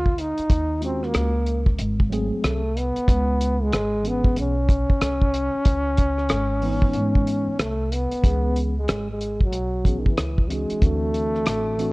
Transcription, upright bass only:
Already playing: D2
0.39 muted upright bass stroke
0.50 D#2
1.14 C#2
1.79 G#1
2.32 muted upright bass stroke
2.44 C2
3.08 C#2
3.72 G#1
4.37 B1
5.01 C2
5.55 muted upright bass stroke
5.66 C#2
6.30 G#1
6.95 G#2
7.48 muted upright bass stroke
7.59 C2
8.24 C#2
8.89 G#1
9.53 B1
10.06 muted upright bass stroke
10.18 C#2
10.71 muted upright bass stroke
10.82 D2
11.47 A1

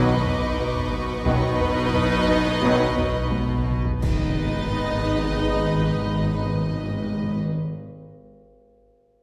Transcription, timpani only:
4.03 G#2
4.09 G#2
4.16 G#2
4.23 G#2
4.29 G#2
4.36 G#2
4.42 G#2
4.49 G#2
4.55 G#2
4.61 G#2
4.68 G#2
4.74 G#2
4.80 G#2
4.87 G#2
4.94 G#2
5.00 G#2
5.07 G#2
5.14 G#2
5.20 G#2
5.27 G#2
5.34 G#2
5.41 G#2
5.48 G#2
5.55 G#2
5.61 G#2
5.68 G#2
5.74 G#2
5.80 G#2
5.87 G#2
5.93 G#2
6.00 G#2
6.06 G#2
6.12 G#2
6.18 G#2
6.25 G#2
6.32 G#2
6.38 G#2
6.45 G#2
6.51 G#2
6.57 G#2
6.64 G#2
6.70 G#2
6.77 G#2
6.83 G#2
6.90 G#2
6.97 G#2
7.03 G#2
7.10 G#2
7.16 G#2
7.23 G#2
7.29 G#2

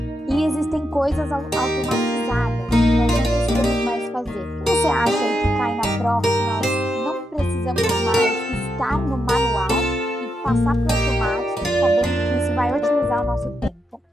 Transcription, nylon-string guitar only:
Already playing: A#3
0.31 D#4 F4 G4
1.12 D#3
1.90 A#3 D#4 G4
2.71 A#3
3.48 A#3 D#4 G4
4.27 D#3
5.05 C4 D#4 G5
5.84 D#3
6.60 C4 D#4 G4
7.39 F3
8.17 C4 F4 A4
8.92 C3
9.70 C4 F4 A4
10.48 A#3
11.23 F4 A#4 D5
12.03 F3
12.82 F4 A#4 D5
13.62 C4

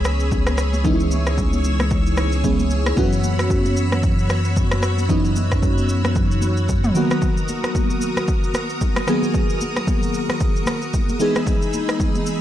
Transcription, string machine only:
Already playing: G#4 C#5 B5 E6
0.85 C#6
2.97 F#4 B5
6.95 A#4 A#5 D#6
11.20 D#4 G#4 B5 E6

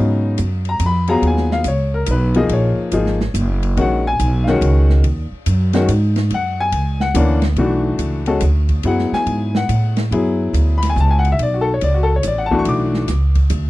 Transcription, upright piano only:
Already playing: C#3 F#3 B3 D#4
0.69 A#5
0.86 B5
1.08 F#3 B3 F4 G#4 A#5
1.27 G#5
1.52 F5
1.68 C#5
1.94 A#4
2.11 B4
2.36 F3 A#3 D#4 G#4 D#5
2.53 C#5
2.93 F3 A#3 D#4 G#4
3.77 D#3 G#3 C#4 F#4
3.81 F#5
4.07 G#5
4.44 D#3 F5
4.49 G#3 C#4 F#4 F#5
5.74 D#3 G#3 C#4 F#4
6.34 F#5
6.61 G#5
7.01 F#5
7.15 E3 A#3 C#4 D4
7.58 E3 A3 D4 F#4
8.27 G#3 C#4 F#4 A4
8.85 F#3 B3 E4 G#4 F#5
9.14 G#5
9.57 F#5
10.12 F#3 B3 E4 G#4
10.78 B5
10.90 G#5
11.00 A5
11.11 G#5
11.19 F#5
11.32 E5
11.43 D5
11.54 F#4
11.61 A4
11.74 C#5
11.84 D5
11.94 F#4
12.03 A4
12.16 C#5
12.27 D5
12.38 F#5
12.46 A5
12.51 E3 A3 D4 F#4
12.59 C#6
12.69 D6

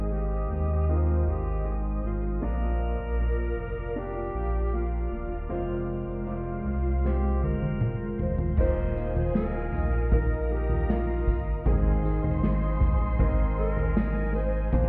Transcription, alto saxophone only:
Already playing: G#4
0.12 G4
0.89 F4
1.29 G4
2.06 F4
2.44 A#4
3.98 G4
4.75 F4
5.53 F4
6.30 F4
7.06 G4
7.44 A#4
8.22 C5
8.60 C5
9.37 A#4
10.13 A#4
10.51 G4
10.90 F4
11.67 G#4
13.58 A#4
14.35 C5
14.74 C5

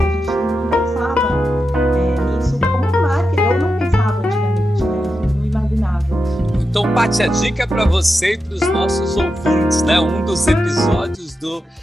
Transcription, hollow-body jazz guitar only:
0.00 G4
0.73 A#4
1.17 B4
2.63 C5
2.83 A4
2.94 A#4
3.38 G#4
3.51 F#4
3.81 F4
3.94 A4
4.24 G#4
4.83 F#4
8.62 G4
9.20 F4
9.46 D#4
10.48 F4

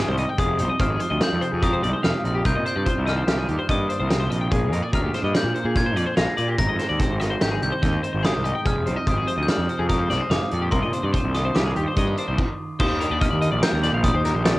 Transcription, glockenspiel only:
Already playing: D#6
0.39 D#6
0.81 F6
1.23 G6
1.64 D#6
2.05 F6
2.46 G6
2.68 G6
3.09 F6
3.29 F6
3.71 D#6
4.95 F6
5.37 G6
5.77 G#6
6.18 A#6
6.59 A#6
7.42 G6
7.63 G6
8.25 D#6
8.67 F6
9.08 D#6
9.43 G6
9.50 F6
9.89 D#6
10.31 D6
10.71 C6
11.35 D#6
11.55 D6
12.80 D#6
13.21 F6
13.63 G6
14.04 D#6

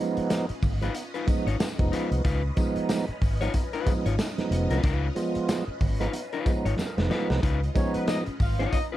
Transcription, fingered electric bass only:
0.17 muted fingered electric bass stroke
0.50 muted fingered electric bass stroke
0.62 G#1
1.28 muted fingered electric bass stroke
1.47 G#1
1.79 F1
2.11 C2
2.25 C#2
2.76 muted fingered electric bass stroke
3.08 muted fingered electric bass stroke
3.22 G#1
3.87 muted fingered electric bass stroke
4.06 G#1
4.51 F1
4.70 C2
4.84 C#2
5.36 muted fingered electric bass stroke
5.68 muted fingered electric bass stroke
5.81 G#1
6.46 muted fingered electric bass stroke
6.65 G#1
6.98 F1
7.30 C2
7.43 C#2
7.95 muted fingered electric bass stroke
8.27 muted fingered electric bass stroke
8.40 G#1

